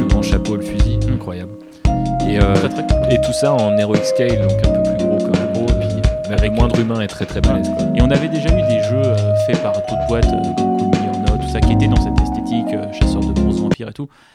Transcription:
Already playing: vibraphone C#4
0.10 upright bass A#1, tine electric piano E3 G#3 D#4 C5, kick, closed hi-hat
0.17 tine electric piano F3
0.31 kick, closed hi-hat
0.45 closed hi-hat
0.65 muted upright bass stroke, closed hi-hat
0.79 upright bass G#1, kick, closed hi-hat
1.01 closed hi-hat
1.85 upright bass F1, tine electric piano F3 G#3 C4 D#4, vibraphone F5, kick, closed hi-hat
2.06 closed hi-hat
2.20 tine electric piano F3 F#3 C4 D#4, closed hi-hat
2.27 tine electric piano G#3
2.41 upright bass G#1, kick, closed hi-hat
2.55 snare
2.76 closed hi-hat
2.89 upright bass C2, vibraphone D#5, kick, closed hi-hat
3.11 closed hi-hat
3.24 closed hi-hat
3.45 closed hi-hat
3.59 vibraphone D#5, closed hi-hat
3.80 closed hi-hat
3.94 vibraphone C5, snare
4.16 closed hi-hat
4.29 upright bass G#1, vibraphone C#5, closed hi-hat
4.49 closed hi-hat
4.64 upright bass B1, tine electric piano F#3 A3 C#4 D#4, vibraphone D#5, kick, closed hi-hat
4.85 closed hi-hat
4.99 tine electric piano F#3 A3 C#4 F4, closed hi-hat
5.20 closed hi-hat
5.34 snare
5.55 closed hi-hat
5.68 upright bass G#1, kick, closed hi-hat
5.90 closed hi-hat
6.04 kick, snare, closed hi-hat
6.24 closed hi-hat
6.38 upright bass A1, kick, closed hi-hat
6.60 kick, closed hi-hat
6.74 snare
6.95 closed hi-hat
7.09 closed hi-hat
7.30 upright bass C#2, closed hi-hat
7.43 upright bass E2, tine electric piano F#3 G#3 B3 D#4, vibraphone E5, kick, closed hi-hat
7.65 closed hi-hat
7.78 tine electric piano D#3 F#3 G#3 B3, closed hi-hat
8.00 upright bass F#2, kick, closed hi-hat
8.14 snare
8.35 closed hi-hat
8.47 upright bass G#2, vibraphone D#5, kick, closed hi-hat
8.70 closed hi-hat
8.83 closed hi-hat
9.04 closed hi-hat
9.18 vibraphone D#5, closed hi-hat
9.40 closed hi-hat
9.53 snare
9.74 closed hi-hat
9.84 vibraphone F#5
9.88 upright bass C#2, vibraphone E5, closed hi-hat
10.09 closed hi-hat
10.22 upright bass D#2, tine electric piano F#3 A#3 C#4 F4, vibraphone F#5, kick, closed hi-hat
10.44 closed hi-hat
10.57 tine electric piano F#3 A#3 C#4 F#4, closed hi-hat
10.79 closed hi-hat
10.93 snare
11.13 closed hi-hat
11.27 upright bass C#2, kick, closed hi-hat
11.48 closed hi-hat
11.62 upright bass G#1, tine electric piano F#3 A#3 B3 D#4, kick, closed hi-hat
11.69 tine electric piano C4
11.82 closed hi-hat
11.96 tine electric piano A#5, kick, closed hi-hat
12.18 tine electric piano G#5, kick, closed hi-hat
12.32 tine electric piano F#5
12.53 tine electric piano F5
12.67 tine electric piano D#5
13.01 upright bass C#2, tine electric piano F3 G#3 C4 D#4, kick, closed hi-hat
13.22 closed hi-hat
13.36 tine electric piano F3 G#3 C4 F4, closed hi-hat
13.57 closed hi-hat

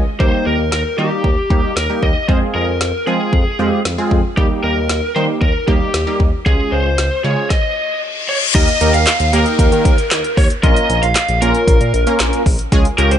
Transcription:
0.20 analog synth bass D#2, analog polysynth G3 A#3 D#4 G4, lead electric guitar C5, kick
0.46 analog synth bass D#2, lead electric guitar A#4
0.59 analog synth bass D#2
0.72 analog synth bass D#2, lead electric guitar A#4, snare
0.98 analog synth bass D#3, analog polysynth G3 A#3 D#4 G4, lead electric guitar G4
1.24 analog synth bass D#2, kick
1.50 analog synth bass D#2, analog polysynth G3 A#3 D#4 G4, kick
1.77 analog synth bass D#2, lead electric guitar A#4, snare
1.90 analog polysynth G3 A#3 D#4 G4
2.03 analog synth bass D#2, lead electric guitar D#5, kick
2.29 analog synth bass F2, analog polysynth G#3 C4 F4 G#4, lead electric guitar C5, kick
2.55 analog synth bass F2, lead electric guitar A#4
2.68 analog synth bass F2
2.81 analog synth bass F2, snare
3.07 analog synth bass F3, analog polysynth G#3 C4 F4 G#4, lead electric guitar G#4
3.33 analog synth bass F2, kick
3.59 analog synth bass F2, analog polysynth G#3 C4 F4 G4
3.85 analog synth bass F2, snare
3.98 analog polysynth G#3 C4 F4 G#4
4.11 analog synth bass F2, kick
4.37 analog synth bass D#2, analog polysynth G3 A#3 D#4 G4, lead electric guitar G4, kick
4.63 analog synth bass D#2, lead electric guitar A#4
4.77 analog synth bass D#2
4.89 analog synth bass D#2, snare
5.16 analog synth bass D#3, analog polysynth G3 A#3 D#4 G4, lead electric guitar C5
5.41 analog synth bass D#2, lead electric guitar A#4, kick
5.68 analog synth bass D#2, analog polysynth G3 A#3 D#4 G4, lead electric guitar G4, kick
5.94 analog synth bass D#2, snare
6.07 analog polysynth G3 A#3 D#4 G4
6.20 analog synth bass D#2, kick
6.46 analog synth bass C#2, analog polysynth G#3 C#4 F4 G#4, lead electric guitar G#4, kick
6.72 analog synth bass C#2, lead electric guitar C5
6.85 analog synth bass C#2
6.98 analog synth bass C#2, snare
7.24 analog synth bass C#3, analog polysynth G#3 C#4 F4 G#4, lead electric guitar C#5
7.50 lead electric guitar D#5, kick, snare, reverse cymbal
8.29 lead electric guitar C#5
8.55 analog synth bass D#2, analog polysynth A#3 D#4 G4 A#4, lead electric guitar D#5, kick, closed hi-hat, crash, downlifter
8.68 closed hi-hat
8.81 analog synth bass D#2, analog polysynth A#3 D#4 G4 A#4, closed hi-hat
8.94 analog synth bass D#2, lead electric guitar F5, closed hi-hat
9.07 snare, clap, closed hi-hat
9.20 analog synth bass D#2, closed hi-hat
9.33 analog synth bass D#2, analog polysynth A#3 D#4 G4 A#4, lead electric guitar A#4, closed hi-hat
9.46 closed hi-hat
9.59 analog synth bass D#2, kick, closed hi-hat
9.72 analog synth bass D#3, closed hi-hat
9.85 analog synth bass D#2, kick, closed hi-hat
9.98 closed hi-hat
10.11 analog synth bass D#2, snare, clap, closed hi-hat
10.24 closed hi-hat
10.37 analog synth bass D#2, lead electric guitar C#5, kick, open hi-hat
10.50 closed hi-hat
10.63 analog synth bass A#1, analog polysynth A#3 C#4 F4 A#4, lead electric guitar D#5, kick, closed hi-hat
10.76 closed hi-hat
10.90 analog synth bass A#1, closed hi-hat
11.03 analog synth bass A#1, lead electric guitar F5, closed hi-hat
11.16 snare, clap, closed hi-hat
11.28 analog synth bass A#1, closed hi-hat
11.42 analog synth bass A#1, analog polysynth A#3 C#4 F4 A#4, lead electric guitar A#4, closed hi-hat
11.55 closed hi-hat
11.68 analog synth bass A#1, kick, closed hi-hat
11.81 analog synth bass A#2, closed hi-hat
11.94 analog synth bass A#1, closed hi-hat
12.07 analog polysynth A#3 C#4 F4 A#4, closed hi-hat
12.20 analog synth bass A#1, snare, clap, closed hi-hat
12.33 closed hi-hat
12.46 analog synth bass A#1, kick, open hi-hat
12.59 closed hi-hat
12.72 analog synth bass C#2, analog polysynth G#3 C#4 F4 G#4, kick, closed hi-hat
12.85 closed hi-hat
12.98 analog synth bass C#2, analog polysynth G#3 C#4 F4 G4, lead electric guitar A#4, closed hi-hat
13.11 analog synth bass C#2, lead electric guitar C5, closed hi-hat

